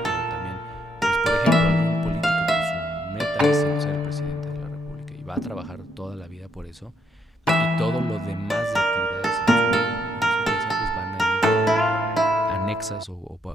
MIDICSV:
0, 0, Header, 1, 4, 480
1, 0, Start_track
1, 0, Tempo, 972447
1, 1679, Time_signature, 4, 2, 24, 8
1, 2163, Tempo, 1008403
1, 2643, Tempo, 1048951
1, 3603, Tempo, 1005025
1, 4563, Tempo, 960000
1, 6331, End_track
2, 0, Start_track
2, 0, Title_t, "Koto"
2, 0, Program_c, 0, 107
2, 0, Note_on_c, 0, 70, 89
2, 24, Note_on_c, 0, 69, 86
2, 54, Note_off_c, 0, 70, 0
2, 503, Note_on_c, 0, 70, 80
2, 533, Note_off_c, 0, 69, 0
2, 623, Note_on_c, 0, 74, 99
2, 749, Note_on_c, 0, 76, 100
2, 1103, Note_on_c, 0, 77, 92
2, 1132, Note_off_c, 0, 76, 0
2, 1226, Note_on_c, 0, 76, 100
2, 1255, Note_off_c, 0, 77, 0
2, 1410, Note_off_c, 0, 70, 0
2, 1413, Note_off_c, 0, 74, 0
2, 1580, Note_on_c, 0, 74, 84
2, 1695, Note_off_c, 0, 74, 0
2, 1697, Note_on_c, 0, 74, 82
2, 1963, Note_off_c, 0, 76, 0
2, 3112, Note_off_c, 0, 74, 0
2, 3604, Note_on_c, 0, 76, 97
2, 4087, Note_on_c, 0, 74, 87
2, 4207, Note_on_c, 0, 70, 81
2, 4317, Note_off_c, 0, 76, 0
2, 4440, Note_on_c, 0, 69, 84
2, 4468, Note_off_c, 0, 70, 0
2, 4552, Note_on_c, 0, 70, 96
2, 4581, Note_off_c, 0, 69, 0
2, 4678, Note_on_c, 0, 69, 88
2, 4708, Note_off_c, 0, 70, 0
2, 4865, Note_off_c, 0, 74, 0
2, 4922, Note_on_c, 0, 70, 79
2, 4952, Note_off_c, 0, 69, 0
2, 5046, Note_on_c, 0, 69, 89
2, 5076, Note_off_c, 0, 70, 0
2, 5163, Note_off_c, 0, 69, 0
2, 5165, Note_on_c, 0, 69, 78
2, 5412, Note_on_c, 0, 70, 83
2, 5442, Note_off_c, 0, 69, 0
2, 5527, Note_on_c, 0, 69, 95
2, 5557, Note_off_c, 0, 70, 0
2, 5648, Note_on_c, 0, 64, 83
2, 5703, Note_off_c, 0, 64, 0
2, 5703, Note_on_c, 0, 65, 83
2, 5896, Note_on_c, 0, 64, 72
2, 5926, Note_off_c, 0, 65, 0
2, 6331, Note_off_c, 0, 64, 0
2, 6331, Note_off_c, 0, 69, 0
2, 6331, End_track
3, 0, Start_track
3, 0, Title_t, "Koto"
3, 0, Program_c, 1, 107
3, 0, Note_on_c, 1, 46, 68
3, 717, Note_off_c, 1, 46, 0
3, 722, Note_on_c, 1, 52, 62
3, 1680, Note_on_c, 1, 50, 59
3, 2166, Note_off_c, 1, 52, 0
3, 3123, Note_off_c, 1, 50, 0
3, 3595, Note_on_c, 1, 52, 57
3, 4551, Note_on_c, 1, 46, 59
3, 5043, Note_off_c, 1, 52, 0
3, 5525, Note_off_c, 1, 46, 0
3, 5531, Note_on_c, 1, 45, 66
3, 6331, Note_off_c, 1, 45, 0
3, 6331, End_track
4, 0, Start_track
4, 0, Title_t, "Taiko and cinematic ensemble drums"
4, 724, Note_on_c, 9, 48, 67
4, 774, Note_off_c, 9, 48, 0
4, 1678, Note_on_c, 9, 37, 67
4, 1727, Note_off_c, 9, 37, 0
4, 2634, Note_on_c, 9, 48, 60
4, 2680, Note_off_c, 9, 48, 0
4, 3599, Note_on_c, 9, 37, 64
4, 3647, Note_off_c, 9, 37, 0
4, 3849, Note_on_c, 9, 48, 41
4, 3897, Note_off_c, 9, 48, 0
4, 4554, Note_on_c, 9, 48, 61
4, 4604, Note_off_c, 9, 48, 0
4, 5532, Note_on_c, 9, 37, 61
4, 5582, Note_off_c, 9, 37, 0
4, 6331, End_track
0, 0, End_of_file